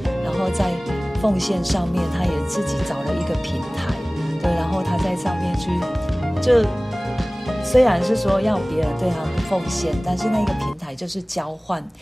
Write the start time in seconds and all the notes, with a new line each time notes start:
Already playing: G#3 A#3
0.03 A#1 C#3 A#3 C#4 F4 G#4 A#4 C5 C#5 F5, kick, closed hi-hat, muted conga
0.18 muted clean electric guitar stroke
0.32 A#4, muted clean electric guitar stroke, closed hi-hat
0.44 D#2 C#4 G#4 A#4, closed hi-hat
0.60 kick, snare, clap, high conga
0.73 muted clean electric guitar stroke
0.86 C#2 C#4 G#4 A#4, closed hi-hat, muted conga, low conga
1.01 C#4 G#4 C5, closed hi-hat
1.15 kick, closed hi-hat, muted conga, low conga
1.28 C2, muted clean electric guitar stroke, closed hi-hat
1.41 A#3 C#4 F4 G#4 A#4 C#5, closed hi-hat, muted conga
1.56 A#1, muted clean electric guitar stroke, closed hi-hat
1.69 C#2, muted clean electric guitar stroke, kick, snare, clap, high conga
1.82 muted clean electric guitar stroke, snare, closed hi-hat
1.96 D#2 D#3 C#4 D#4 G#4 A#4 C#5 A#5, open hi-hat, high conga
2.10 muted clean electric guitar stroke, closed hi-hat
2.23 C#4 G#4 A#4, kick, closed hi-hat, muted conga
2.28 A#4
2.37 muted clean electric guitar stroke
2.51 C#5, muted clean electric guitar stroke, closed hi-hat
2.65 C#2 C#4 G#4 A#4, closed hi-hat
2.79 kick, snare, clap, high conga
2.93 muted clean electric guitar stroke
3.06 D#2 C#4 G#4 A#4 D#5, closed hi-hat, muted conga, low conga
3.20 C#4 G#4 C5, closed hi-hat
3.34 kick, closed hi-hat, muted conga
3.48 F2, muted clean electric guitar stroke, closed hi-hat
3.60 D#3 C#4 D#4 G4 G#4 A#4 C#5, closed hi-hat, muted conga
3.68 G#4
3.76 F2, muted clean electric guitar stroke, closed hi-hat
3.88 kick, snare, clap, high conga
4.03 D#2, muted clean electric guitar stroke, snare, closed hi-hat
4.16 C3 D#3 C#4 G#4 A#4, open hi-hat, high conga
4.31 muted clean electric guitar stroke, closed hi-hat
4.43 D#2 D#3 C#4 D#4 G#4 A#4 C#5 G#5, kick, closed hi-hat, muted conga
4.57 muted clean electric guitar stroke
4.71 muted clean electric guitar stroke, closed hi-hat
4.85 G#2 C#4 G#4 A#4 A#5, closed hi-hat
4.98 muted clean electric guitar stroke, kick, snare, clap, high conga
5.13 muted clean electric guitar stroke, closed hi-hat
5.26 F2 C#4 G#4 A#4 G#5, closed hi-hat, muted conga, low conga
5.39 C#4 G#4 C5, closed hi-hat
5.54 kick, closed hi-hat, muted conga, low conga
5.67 D#2 A#5, muted clean electric guitar stroke
5.80 D#3 C#4 D#4 G#4 A#4 C#5 D#5, closed hi-hat, muted conga
5.94 C#2, muted clean electric guitar stroke, kick, closed hi-hat
6.08 F2, muted clean electric guitar stroke, kick, snare, high conga
6.16 G#3 G#4
6.21 A#3 A#4 F5, muted clean electric guitar stroke, high tom
6.29 C4 C5
6.35 G1 C#4 G#4 A#4 C#5 D#5, mid tom, high conga
6.42 D#4 D#5
6.49 F4 F5, muted clean electric guitar stroke, floor tom
6.55 G4 G5
6.62 G#1 C3 G#3 A#3 C4 G4 G#4 A#4 C5 G#5, kick, closed hi-hat
6.76 muted clean electric guitar stroke, closed hi-hat
6.91 F5, muted clean electric guitar stroke, closed hi-hat
7.05 A#1 C4 G4 A#4, closed hi-hat
7.18 kick, snare, clap, high conga
7.32 muted clean electric guitar stroke, closed hi-hat
7.45 C2 C4 G4 A#4 D#5, closed hi-hat, muted conga, low conga
7.59 C4 G4 C5, closed hi-hat
7.73 kick, closed hi-hat, muted conga
7.86 C2, muted clean electric guitar stroke
8.00 G#3 C4 G4 G#4 A#4 C5, closed hi-hat, muted conga
8.14 A#1, muted clean electric guitar stroke, closed hi-hat
8.27 muted clean electric guitar stroke, kick, snare, clap, high conga
8.42 G#1, muted clean electric guitar stroke, snare
8.55 G1 C4 G4 A#4, open hi-hat, high conga
8.69 G#1, muted clean electric guitar stroke, closed hi-hat
8.82 A#1 C#3 A#3 F4 G#4 C5 C#5 F5, kick, closed hi-hat
8.90 C#5
8.96 muted clean electric guitar stroke, closed hi-hat
9.11 muted clean electric guitar stroke, closed hi-hat
9.24 D#2 F4 G#4 C#5, closed hi-hat
9.37 muted clean electric guitar stroke, kick, snare, clap, high conga
9.53 muted clean electric guitar stroke
9.65 C#2 F4 G#4 C#5, closed hi-hat, muted conga, low conga
9.79 F4 G#4 D#5, closed hi-hat
9.93 kick, closed hi-hat, muted conga, low conga
10.07 C2, muted clean electric guitar stroke, closed hi-hat
10.19 A#3 F4 G#4 C#5 F5, closed hi-hat, muted conga
10.23 G#4 C#5
10.33 A#1 A#5, muted clean electric guitar stroke, closed hi-hat
10.48 C#2 G#5, muted clean electric guitar stroke, kick, snare, clap, high conga
10.61 C6, muted clean electric guitar stroke, snare, closed hi-hat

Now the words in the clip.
然后在奉献上面，他也自己找了一个平台，对，然后他在上面去就。虽然是说要别人对他奉献，但是那一个平台就是交换。